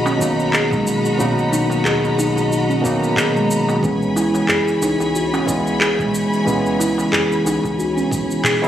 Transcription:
0.00 0.12 B1 medium
0.00 0.16 B2 medium
0.00 0.16 D#3 medium
0.00 0.17 F#3 medium
0.00 0.17 A#3 medium
0.00 0.18 D#4 medium
0.00 3.79 F#4 medium
0.00 3.79 D#5 medium
0.00 3.79 A#5 medium
0.00 3.79 B5 medium
0.06 0.52 C#4 loud
0.06 darbuka tek medium
0.06 shaker soft
0.17 0.94 B1 medium
0.17 1.14 B2 medium
0.17 1.15 D#3 medium
0.17 1.15 F#3 medium
0.17 1.16 A#3 medium
0.17 kick medium
0.17 shaker medium
0.22 1.16 D#4 loud
0.40 shaker soft
0.53 0.70 G#4 medium
0.53 clap medium
0.53 shaker soft
0.71 1.18 G#3 medium
0.71 kick loud
0.71 darbuka dum medium
0.71 shaker soft
0.87 shaker medium
1.05 shaker soft
1.17 1.77 B1 loud
1.17 2.79 B2 medium
1.17 2.80 D#3 medium
1.17 2.80 F#3 medium
1.17 2.81 A#3 medium
1.17 1.51 C#4 medium
1.17 2.81 D#4 medium
1.17 darbuka dum medium
1.17 shaker soft
1.38 shaker soft
1.52 1.84 D#4 loud
1.52 darbuka ka medium
1.52 darbuka tek soft
1.52 shaker medium
1.70 darbuka ka medium
1.70 shaker soft
1.85 1.97 D#2 medium
1.85 1.95 G#4 loud
1.85 clap medium
1.85 shaker soft
2.04 shaker soft
2.18 2.30 B1 loud
2.18 2.50 D#4 loud
2.18 darbuka ka medium
2.18 shaker medium
2.36 2.76 B1 medium
2.36 darbuka ka soft
2.36 shaker soft
2.51 2.68 F#4 medium
2.51 shaker soft
2.69 3.16 C#4 loud
2.69 shaker soft
2.81 3.78 B2 medium
2.81 3.79 D#3 medium
2.81 3.79 F#3 medium
2.81 3.80 A#3 medium
2.81 kick loud
2.81 shaker medium
2.85 3.80 D#4 medium
3.04 shaker soft
3.16 3.33 G#4 medium
3.16 clap medium
3.16 darbuka dum medium
3.16 shaker soft
3.36 3.82 G#3 medium
3.36 shaker soft
3.51 shaker medium
3.69 darbuka tek medium
3.69 shaker soft
3.81 4.41 C#2 loud
3.81 5.43 C#3 medium
3.81 5.44 E3 medium
3.81 8.67 E3 medium
3.81 5.44 G#3 medium
3.81 5.45 B3 medium
3.81 4.14 C#4 medium
3.81 8.67 C#5 medium
3.81 8.67 G#5 medium
3.81 8.67 B5 medium
3.81 kick loud
3.81 darbuka dum medium
3.81 shaker soft
4.02 shaker soft
4.16 4.48 E4 loud
4.16 darbuka ka medium
4.16 darbuka tek soft
4.16 shaker medium
4.34 darbuka ka medium
4.34 shaker soft
4.48 4.61 F#2 medium
4.48 4.59 G#4 loud
4.48 clap medium
4.48 shaker soft
4.68 shaker soft
4.82 4.94 C#2 medium
4.82 5.13 D#4 loud
4.82 darbuka ka medium
4.82 shaker medium
5.00 5.40 C#2 medium
5.00 darbuka ka medium
5.00 shaker soft
5.15 5.31 F#4 medium
5.15 shaker soft
5.33 5.79 C#4 loud
5.33 darbuka tek medium
5.33 shaker soft
5.46 6.22 C#2 medium
5.46 6.42 C#3 medium
5.46 6.43 E3 medium
5.46 6.43 G#3 medium
5.46 6.43 B3 medium
5.46 kick medium
5.46 shaker medium
5.67 shaker soft
5.81 5.97 G#4 medium
5.81 clap loud
5.81 shaker soft
5.99 6.45 G#3 medium
5.99 kick loud
5.99 darbuka dum medium
5.99 shaker soft
6.15 shaker medium
6.33 shaker soft
6.44 7.05 C#2 loud
6.44 8.07 C#3 medium
6.44 8.07 E3 medium
6.44 8.08 G#3 medium
6.44 8.08 B3 medium
6.44 6.78 C#4 medium
6.44 darbuka dum medium
6.44 shaker soft
6.66 shaker soft
6.80 7.11 E4 loud
6.80 darbuka ka medium
6.80 darbuka tek soft
6.80 shaker medium
6.98 darbuka ka medium
6.98 shaker soft
7.12 7.25 F#2 medium
7.12 7.23 G#4 medium
7.12 clap loud
7.12 shaker soft
7.32 shaker soft
7.45 7.57 C#2 loud
7.45 7.77 D#4 medium
7.45 darbuka ka medium
7.45 darbuka tek soft
7.45 shaker medium
7.64 8.03 C#2 medium
7.64 kick medium
7.64 darbuka ka medium
7.64 shaker soft
7.79 7.95 F#4 medium
7.79 shaker soft
7.97 8.43 C#4 loud
7.97 shaker soft
8.11 kick loud
8.11 shaker medium
8.31 shaker soft
8.44 8.61 G#4 medium
8.44 clap loud
8.44 darbuka dum medium
8.44 shaker soft
8.61 8.67 C#3 medium
8.61 8.67 E3 medium
8.61 8.67 G#3 medium
8.61 8.67 B3 medium
8.61 8.67 E4 loud
8.61 shaker soft

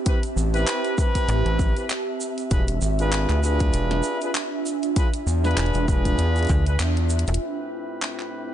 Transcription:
0.00 2.51 C4 medium
0.00 2.51 G4 medium
0.00 8.54 E5 medium
0.00 2.51 A5 medium
0.06 0.18 C4 medium
0.06 0.18 E4 medium
0.06 0.18 G4 medium
0.06 0.18 B4 medium
0.06 kick loud
0.06 closed hi-hat medium
0.06 shaker soft
0.23 closed hi-hat soft
0.23 shaker soft
0.37 0.65 A1 loud
0.37 shaker medium
0.54 0.95 C4 medium
0.54 0.95 E4 medium
0.54 0.95 G4 medium
0.54 0.95 B4 loud
0.54 closed hi-hat soft
0.54 shaker soft
0.67 clap loud
0.67 closed hi-hat medium
0.67 shaker medium
0.85 closed hi-hat soft
0.85 shaker soft
0.98 1.72 C4 loud
0.98 1.72 E4 medium
0.98 1.72 G4 medium
0.98 1.72 B4 loud
0.98 kick loud
0.98 shaker medium
1.15 kick medium
1.15 closed hi-hat soft
1.15 shaker soft
1.29 1.43 A1 loud
1.29 closed hi-hat medium
1.29 shaker soft
1.46 1.74 A1 loud
1.46 closed hi-hat soft
1.59 kick loud
1.59 shaker medium
1.77 1.86 C4 medium
1.77 1.86 E4 medium
1.77 1.86 G4 medium
1.77 1.86 B4 medium
1.77 closed hi-hat soft
1.77 shaker soft
1.90 clap loud
1.90 closed hi-hat medium
1.90 shaker medium
2.21 shaker medium
2.38 closed hi-hat soft
2.38 shaker soft
2.51 2.80 E1 loud
2.51 8.54 D4 medium
2.51 2.63 D4 medium
2.51 2.63 F4 medium
2.51 2.63 G#4 medium
2.51 2.63 B4 medium
2.51 kick loud
2.51 closed hi-hat medium
2.51 shaker soft
2.68 closed hi-hat medium
2.68 shaker soft
2.76 7.41 F4 medium
2.81 3.27 G#1 loud
2.81 shaker medium
2.99 3.40 D4 medium
2.99 3.40 F4 medium
2.99 3.40 G#4 medium
2.99 3.40 B4 loud
2.99 closed hi-hat soft
2.99 shaker soft
3.12 clap loud
3.12 closed hi-hat medium
3.12 shaker soft
3.29 3.71 D2 loud
3.29 clap soft
3.29 closed hi-hat soft
3.29 shaker soft
3.43 4.17 D4 medium
3.43 4.17 F4 medium
3.43 4.17 G#4 medium
3.43 4.17 B4 loud
3.43 shaker medium
3.60 kick loud
3.60 closed hi-hat medium
3.60 shaker soft
3.73 4.02 E1 loud
3.73 closed hi-hat medium
3.73 shaker soft
3.81 7.41 G#5 medium
3.91 snare medium
3.91 closed hi-hat soft
4.03 shaker medium
4.21 4.31 D4 medium
4.21 4.31 F4 medium
4.21 4.31 G#4 medium
4.21 4.31 B4 medium
4.21 closed hi-hat soft
4.21 shaker soft
4.35 clap loud
4.35 closed hi-hat medium
4.35 shaker soft
4.66 shaker medium
4.83 closed hi-hat soft
4.83 shaker soft
4.96 5.08 D4 medium
4.96 5.08 F4 medium
4.96 5.08 G#4 medium
4.96 5.08 B4 loud
4.96 kick loud
4.96 closed hi-hat medium
4.96 shaker soft
5.14 closed hi-hat medium
5.14 shaker soft
5.27 5.55 E2 loud
5.27 shaker medium
5.44 5.85 D4 loud
5.44 5.85 F4 medium
5.44 5.85 G#4 medium
5.44 5.85 B4 loud
5.44 snare soft
5.44 closed hi-hat soft
5.44 shaker soft
5.51 closed hi-hat soft
5.57 5.72 E1 loud
5.57 clap loud
5.57 closed hi-hat medium
5.57 shaker medium
5.66 closed hi-hat soft
5.74 6.16 E1 loud
5.74 closed hi-hat soft
5.74 shaker soft
5.88 6.62 D4 loud
5.88 6.62 F4 medium
5.88 6.62 G#4 medium
5.88 6.62 B4 loud
5.88 kick loud
5.88 shaker medium
6.05 kick medium
6.05 closed hi-hat medium
6.05 shaker soft
6.18 6.47 E2 loud
6.18 closed hi-hat medium
6.18 shaker medium
6.36 closed hi-hat soft
6.36 shaker soft
6.38 closed hi-hat soft
6.43 closed hi-hat soft
6.45 closed hi-hat soft
6.47 6.78 D2 loud
6.47 kick loud
6.47 closed hi-hat soft
6.47 shaker medium
6.66 6.76 D4 medium
6.66 6.76 F4 medium
6.66 6.76 G#4 medium
6.66 6.76 B4 medium
6.66 closed hi-hat soft
6.66 shaker soft
6.79 7.25 E2 loud
6.79 clap loud
6.79 closed hi-hat medium
6.79 shaker medium
6.97 closed hi-hat soft
7.09 closed hi-hat medium
7.09 shaker loud
7.19 closed hi-hat medium
7.27 7.39 E1 medium
7.27 closed hi-hat medium
7.27 shaker soft
7.34 closed hi-hat medium
7.41 8.54 A2 medium
7.41 8.54 C4 medium
7.41 8.54 E4 medium
7.41 8.54 G4 medium
7.41 8.54 B4 medium
7.92 8.54 A4 medium
8.02 clap loud
8.08 8.54 G5 medium
8.19 clap soft

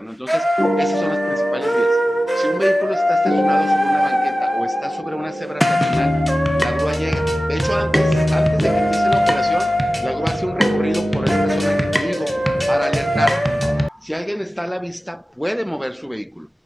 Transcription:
0.28 0.96 F5 medium
0.58 3.22 G3 medium
0.58 3.22 D4 soft
0.58 3.23 F4 medium
0.63 3.25 A#4 medium
0.63 3.24 A5 soft
0.94 1.60 D5 medium
1.61 2.23 A#4 medium
2.27 2.58 C5 medium
2.61 2.83 D5 medium
2.81 2.95 D#5 medium
2.94 3.28 F5 medium
3.25 5.88 G3 soft
3.25 5.89 D4 soft
3.25 5.90 F4 soft
3.25 5.27 G5 loud
3.30 5.91 A4 soft
3.30 3.37 B4 soft
3.38 5.95 C5 medium
5.61 6.30 F5 loud
5.61 snare medium
5.81 snare medium
5.91 7.90 D#2 medium
5.91 7.88 D#3 soft
5.91 7.89 D#4 soft
5.91 7.90 F4 soft
5.91 kick medium
5.91 closed hi-hat medium
5.96 7.92 C#4 medium
5.96 7.91 G4 soft
6.26 6.88 C#5 medium
6.26 closed hi-hat medium
6.46 kick medium
6.60 cross-stick loud
6.60 closed hi-hat medium
6.79 closed hi-hat soft
6.88 6.96 A4 soft
6.93 7.60 A#4 medium
6.93 closed hi-hat medium
7.13 kick medium
7.13 cross-stick soft
7.27 closed hi-hat medium
7.60 7.92 C5 medium
7.60 kick medium
7.60 closed hi-hat medium
7.93 8.57 D#2 medium
7.93 8.60 D#3 medium
7.93 8.58 D#4 medium
7.93 8.61 F#4 medium
7.93 8.61 G4 medium
7.93 8.61 B4 medium
7.93 8.13 C#5 medium
7.93 8.62 C#5 medium
7.93 cross-stick medium
7.93 closed hi-hat medium
8.12 8.27 D#5 medium
8.12 kick medium
8.28 8.59 D#5 medium
8.28 closed hi-hat medium
8.46 kick medium
8.58 10.56 G#1 medium
8.58 10.55 G#3 medium
8.58 10.56 D#4 soft
8.58 10.57 F4 soft
8.58 kick loud
8.58 closed hi-hat medium
8.62 10.58 A#4 medium
8.62 10.59 C5 medium
8.62 10.57 F5 loud
8.93 closed hi-hat medium
9.13 kick medium
9.13 cross-stick soft
9.26 cross-stick medium
9.26 closed hi-hat medium
9.60 closed hi-hat medium
9.80 kick medium
9.94 closed hi-hat medium
10.27 kick medium
10.27 closed hi-hat medium
10.60 11.24 G#1 medium
10.60 11.27 G#3 medium
10.60 11.27 D#4 medium
10.60 11.27 F#4 medium
10.60 11.28 A#4 medium
10.60 11.28 B4 medium
10.60 cross-stick medium
10.60 closed hi-hat medium
10.94 closed hi-hat medium
11.13 kick medium
11.25 11.75 G1 medium
11.25 13.88 G3 medium
11.25 13.88 D4 soft
11.25 13.88 F4 soft
11.25 kick loud
11.25 closed hi-hat medium
11.29 13.88 A4 soft
11.29 13.88 A#4 soft
11.29 11.46 F5 medium
11.48 11.60 D#5 medium
11.60 11.94 D5 medium
11.60 closed hi-hat medium
11.79 kick medium
11.93 12.03 D#5 medium
11.93 cross-stick loud
11.93 closed hi-hat medium
12.02 12.14 D5 medium
12.13 12.22 C5 medium
12.13 closed hi-hat soft
12.21 12.30 D5 medium
12.27 12.63 C5 medium
12.27 muted fingered electric bass stroke soft
12.27 closed hi-hat medium
12.46 12.59 F1 medium
12.46 kick medium
12.60 12.83 D5 medium
12.60 closed hi-hat medium
12.82 12.97 D#5 medium
12.82 cross-stick soft
12.93 13.28 F5 medium
12.93 muted fingered electric bass stroke soft
12.93 kick medium
12.93 closed hi-hat medium
13.15 13.26 A1 medium
13.27 13.85 D5 medium
13.27 cross-stick medium
13.27 closed hi-hat medium
13.46 13.62 A#1 medium
13.46 kick medium
13.61 13.88 D2 medium
13.61 closed hi-hat medium
13.80 kick medium

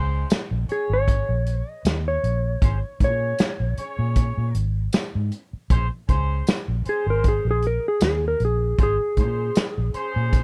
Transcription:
0.00 0.23 C#2 medium
0.00 0.30 C#4 medium
0.00 0.30 G#4 medium
0.00 0.30 C5 medium
0.30 snare loud
0.30 closed hi-hat medium
0.30 tambourine loud
0.51 0.66 A#1 medium
0.69 1.46 C#4 medium
0.69 1.46 G#4 medium
0.69 0.91 G#4 medium
0.69 1.46 C#5 medium
0.69 muted fingered electric bass stroke soft
0.69 closed hi-hat medium
0.90 1.22 G#1 medium
0.90 1.69 C#5 medium
1.08 kick medium
1.08 closed hi-hat medium
1.29 1.61 A#1 medium
1.46 closed hi-hat medium
1.69 2.06 D#5 medium
1.85 2.17 D#2 medium
1.85 snare loud
1.85 closed hi-hat medium
1.85 tambourine medium
2.08 2.98 C#5 medium
2.24 2.55 A#1 medium
2.24 closed hi-hat medium
2.62 2.80 G#1 medium
2.62 2.78 C#4 medium
2.62 2.79 G#4 medium
2.62 2.79 C5 medium
2.62 kick loud
2.62 closed hi-hat medium
3.00 3.32 A#2 loud
3.00 3.40 C#4 medium
3.00 3.40 G#4 medium
3.00 3.40 C#5 medium
3.00 kick medium
3.00 closed hi-hat medium
3.04 4.53 C#5 medium
3.39 snare loud
3.39 closed hi-hat medium
3.39 tambourine loud
3.60 3.74 A#1 medium
3.77 4.55 C#4 medium
3.77 4.55 G#4 medium
3.77 4.55 C#5 medium
3.77 muted fingered electric bass stroke soft
3.77 closed hi-hat medium
3.99 4.31 A#2 medium
4.16 kick medium
4.16 closed hi-hat medium
4.37 4.52 A#2 medium
4.55 4.87 G#1 medium
4.55 closed hi-hat medium
4.93 snare loud
4.93 closed hi-hat medium
4.93 tambourine loud
5.15 5.29 G#2 medium
5.32 closed hi-hat medium
5.53 muted fingered electric bass stroke soft
5.70 5.88 A#1 medium
5.70 5.87 C#4 medium
5.70 5.88 G#4 medium
5.70 5.88 C5 loud
5.70 kick loud
5.70 closed hi-hat medium
6.09 6.41 C#2 medium
6.09 6.47 C#4 medium
6.09 6.48 G#4 medium
6.09 6.48 C5 loud
6.09 kick medium
6.09 closed hi-hat medium
6.47 snare loud
6.47 closed hi-hat medium
6.47 tambourine loud
6.68 6.83 A#1 medium
6.85 7.63 C#4 medium
6.85 7.63 G#4 medium
6.85 7.08 G#4 medium
6.85 7.64 C5 medium
6.85 muted fingered electric bass stroke soft
6.85 closed hi-hat medium
7.06 7.39 G#1 medium
7.06 7.26 A#4 medium
7.24 kick medium
7.24 closed hi-hat medium
7.28 7.47 G#4 medium
7.45 7.78 A#1 medium
7.51 7.65 G#4 medium
7.62 closed hi-hat medium
7.67 7.86 A#4 medium
7.88 8.03 G#4 medium
8.01 8.34 D#2 medium
8.01 snare loud
8.01 closed hi-hat medium
8.01 tambourine loud
8.05 8.24 G#4 medium
8.28 8.42 A#4 medium
8.40 8.72 A#1 medium
8.40 closed hi-hat soft
8.45 8.80 G#4 medium
8.78 8.97 G#1 medium
8.78 8.96 C#4 medium
8.78 8.96 G#4 medium
8.78 8.97 C5 medium
8.78 kick loud
8.78 closed hi-hat medium
8.83 10.44 G#4 medium
9.17 9.49 A#2 medium
9.17 9.57 C#4 medium
9.17 9.57 G#4 medium
9.17 9.57 C5 medium
9.17 kick medium
9.17 closed hi-hat medium
9.55 snare loud
9.55 closed hi-hat medium
9.55 tambourine loud
9.78 9.92 A#1 medium
9.94 10.44 C#4 medium
9.94 10.44 G#4 medium
9.94 10.44 C5 loud
9.94 muted fingered electric bass stroke soft
9.94 closed hi-hat medium
10.16 10.44 A#2 medium
10.33 kick medium
10.33 closed hi-hat medium

